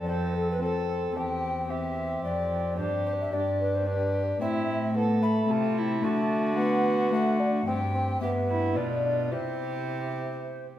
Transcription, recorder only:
0.07 C5
0.34 A4
0.51 B4
0.63 A4
1.17 G5
1.70 E5
2.25 D5
2.77 C5
3.06 C5
3.21 E5
3.33 D5
3.61 B4
3.75 C5
3.87 B4
4.41 E5
5.23 B5
5.51 A5
6.04 A5
6.57 F#5
7.12 F#5
7.66 G5
8.21 E5
8.76 D5
9.31 C5

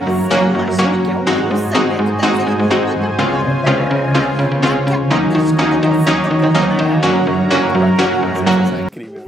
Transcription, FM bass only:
0.07 F#2
0.31 F#1
0.55 F#2
0.67 F#2
0.79 F#1
1.03 F#2
1.27 G#1
1.51 G#2
1.75 G#1
1.87 G#1
1.99 G#2
2.23 G#1
2.47 G#2
2.59 G#2
2.71 G#1
2.95 G#2
3.19 C#2
3.43 C#3
3.67 C#2
3.79 C#2
3.91 C#3
4.15 C#2
4.39 C#3
4.51 C#3
4.63 C#2
4.87 C#3
5.11 D#2
5.35 D#3
5.59 D#2
5.71 D#2
5.83 D#3
6.07 D#2
6.31 D#3
6.43 D#3
6.55 D#2
6.79 D#3
7.03 F#1
7.27 F#2
7.51 F#1
7.63 F#1
7.75 F#2
7.99 F#1
8.23 F#2
8.35 F#2
8.47 F#1
8.71 F#2

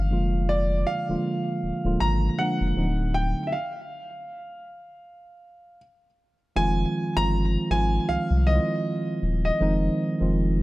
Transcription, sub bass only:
Already playing: G1
0.11 F1
1.10 D1
1.63 D1
1.85 D1
2.01 G#1
2.61 F1
2.77 D1
6.57 F1
7.17 G1
7.71 G#1
8.09 C2
8.31 C2
9.23 D#1
9.61 F1
10.21 F1

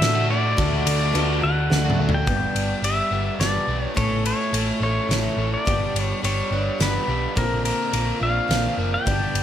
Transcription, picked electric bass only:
0.01 A2
0.58 D2
0.86 D2
1.14 D2
1.43 D2
1.71 D2
1.99 D2
2.27 G1
2.55 G1
2.82 G1
3.11 G1
3.39 G1
3.67 B1
3.97 A1
4.53 A1
4.80 A1
5.09 A1
5.36 A1
5.67 G1
5.94 G1
6.23 G1
6.51 G1
6.80 G1
7.08 B1
7.37 A#1
7.93 A#1
8.21 A#1
8.49 A#1
8.77 F#1
9.07 G1
9.34 G1

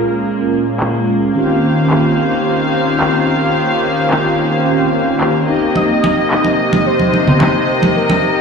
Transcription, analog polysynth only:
Already playing: A#2 G#3 A#3 C#4 F4
1.35 D#3 A#3 C4 C#4 F4 G4
5.47 A#3 C4 D#4 G4

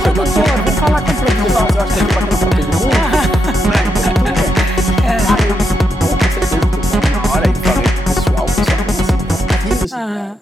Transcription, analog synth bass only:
0.26 F#1
0.36 F#1
0.67 E1
0.77 E1
0.97 F#1
1.08 F#1
1.18 F#1
1.49 F#1
1.59 F#1
1.90 F#1
2.00 F#1
2.31 F#1
2.41 F#1
2.62 F#1
2.72 F#2
2.82 F#1
3.13 G#1
3.23 G#1
3.54 F#1
3.65 F#1
3.95 E1
4.06 E1
4.26 F#1
4.37 F#1
4.47 F#1
4.78 G#1
4.88 G#1
5.19 F#1
5.29 F#1
5.60 F#1
5.70 F#1
5.91 F#1
6.01 F#2
6.11 F#1
6.42 G#1
6.52 G#1
6.83 F#1
6.93 F#1
7.24 E1
7.34 E1
7.55 F#1
7.65 F#1
7.76 F#1
8.06 F#1
8.17 F#1
8.47 F#1
8.58 F#1
8.89 F#1
8.99 F#1
9.19 F#1
9.30 F#2
9.40 F#1
9.71 G#1
9.81 G#1

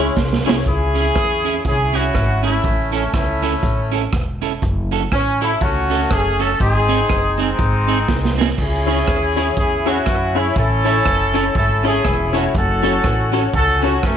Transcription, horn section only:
Already playing: G#3 C#4 E4
0.66 C#4 E4 G#4
1.66 C#4 E4 G#4
1.95 C#4 F#4
2.44 A3 C#4 E4
2.94 C#4
3.14 A3 C#4 E4
5.13 C#4
5.41 E4
5.62 A3 C#4 F#4
6.11 G#4
6.41 A4
6.61 C4 D#4 G#4
7.40 G#3 C4 D#4
8.59 C#4 E4 G#4
9.58 C#4 E4 G#4
9.87 C#4 F#4
10.37 E4
10.57 C#4 E4 A4
11.57 C#4 E4 A4
11.86 C#4 E4 G#4
12.35 F#4
12.56 C#4 F#4 A4
13.54 C#4 F#4 A4
13.83 F#4
14.04 F#3 A3 C#4

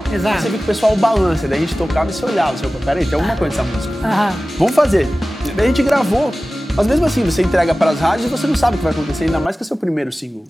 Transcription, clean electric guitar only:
0.05 C#4
0.42 C#4
0.61 D#4
0.98 C#4
1.16 C#4
1.34 F4
1.53 D#4
1.72 F4
1.90 C#4
2.27 C#4
2.45 D#4
2.82 C#4
3.01 C#4
3.19 F4
3.38 D#4
3.56 F4
3.74 C#4
4.11 C#4
4.29 D#4
4.66 C#4
4.84 C#4
5.03 F4
5.22 D#4
5.40 F4
5.59 C#4
5.95 C#4
6.14 D#4
6.51 C#4
6.69 C#4
6.88 F4
7.07 D#4
7.25 F4
7.43 C#4
7.81 C#4
7.99 D#4
8.36 C#4
8.54 C#4
8.73 F4
8.91 D#4
9.10 F4
9.28 C#4

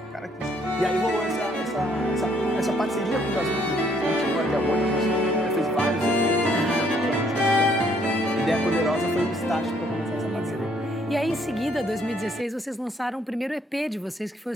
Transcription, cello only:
0.41 D4
0.64 F#4
1.09 E4
1.31 D4
1.54 C#4
1.65 B3
1.76 A3
3.11 C#4
3.34 F#4
3.78 E4
4.01 D4
4.23 C#4
4.34 B3
4.46 A3
5.78 D4
6.00 F4
6.45 E4
6.67 D4
6.90 C#4
7.00 B3
7.12 E4
7.35 G4
7.80 F4
8.03 E4
8.25 D4
8.37 C#4
8.48 D4
8.71 E4
8.95 F4
9.18 E4
9.42 C4
9.65 A#3
9.88 A3
11.99 A4

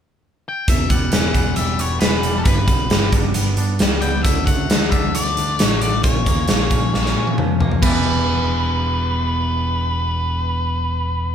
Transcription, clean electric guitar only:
0.69 E2
0.91 G3
1.13 E3
1.37 B3
1.58 G3
1.81 B3
2.03 E3
2.25 G3
2.46 G2
2.69 B3
2.91 G3
3.13 D4
3.35 B3
3.58 D4
3.81 G3
4.03 B3
4.25 D3
4.47 A3
4.71 D3
4.93 D4
5.15 A3
5.38 D4
5.60 D3
5.83 A3
6.06 A#2
6.28 A#3
6.49 F3
6.72 C#4
6.94 A#3
7.17 C#4
7.39 F3
7.61 A#3
7.82 E2 B2 E3 G3 B3
7.86 E4

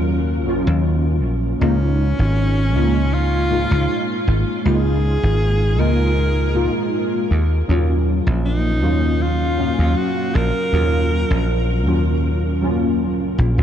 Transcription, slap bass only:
Already playing: D#2
0.47 A#1
0.67 D#2
1.23 A#1
1.61 C#2
2.19 G#1
2.75 C#2
3.71 C#2
4.27 G#1
4.65 C#2
5.23 G#1
5.79 C#2
7.31 D#2
7.69 D#2
8.27 A#1
8.83 D#2
9.79 D#2
10.35 A#1
10.73 D#2
11.30 A#1
11.87 D#2
13.20 C#2
13.38 A#1
13.58 A#1

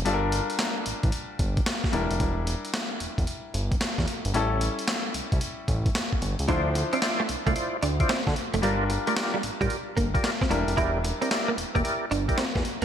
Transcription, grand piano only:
0.05 G3 D4 F4 A4
0.14 A#4
1.92 G3 D4 E4 A#4
4.34 G3 C#4 E4 A4
6.48 F3 D4 E4 C5
8.62 G3 D4 F4 A#4
10.49 G3 D4 E4 A#4

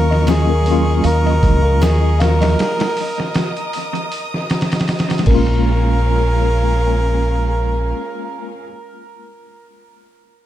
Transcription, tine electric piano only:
Already playing: F#3 A#3 C#4 F4
0.26 F#3 A#3 C#4
0.30 F4
0.62 F#3 A#3
0.67 C#4 F4
5.21 G#3
5.25 A#3
5.30 C#4
5.35 F4

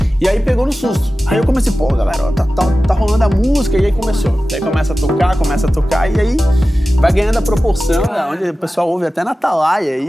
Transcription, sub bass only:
Already playing: E1
1.19 G1
1.43 E1
2.61 B1
3.08 B1
3.32 E1
4.97 G1
5.21 E1
6.39 B1
6.86 B1
7.10 E1

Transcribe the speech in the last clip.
E aí pegou no susto. Aí eu comecei, pô, galera, ó, tá, tá, tá rolando a música, e aí começou. Daí começa a tocar, começa a tocar, e aí vai ganhando a proporção, né, onde o pessoal ouve até na Atalaia aí.